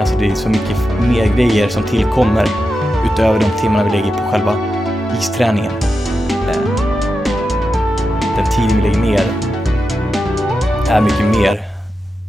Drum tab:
CC |--------|--------|--------|x-------|
HH |--------|--------|--------|xxxxxxxx|
SD |--o---o-|--o---o-|--------|--o---o-|
BD |o--ooo--|o---o---|--------|o---o---|

CC |--------|--------|
HH |xxxxxxxx|xxxxxxxx|
SD |--o---o-|--o---o-|
BD |o--ooo--|o---o---|